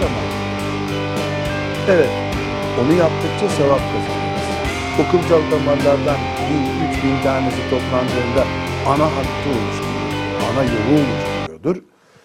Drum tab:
CC |----------------|----------------|x---------------|----------------|
RD |x-x-x-x-x-x-x-x-|x-x-x-x-x-x-----|--x-x-x-x-x-x-x-|x-x-x-x-x-x-x-x-|
SD |--o-----o-------|--o-----o---o-oo|--------o-------|--------o-------|
BD |o---------o-----|o---------o-----|o---------o-----|o---------o-----|

CC |----------------|
RD |x-x-x-x-x-x-x-x-|
SD |--------o-------|
BD |o---------o-----|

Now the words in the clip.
damar gibidir. Evet, onu yaptıkça sevap kazanırız. O kılcal damarlardan bin, üç bin tanesi toplandığında ana hattı oluşturuyordur. O ana yolu oluşturuyordur.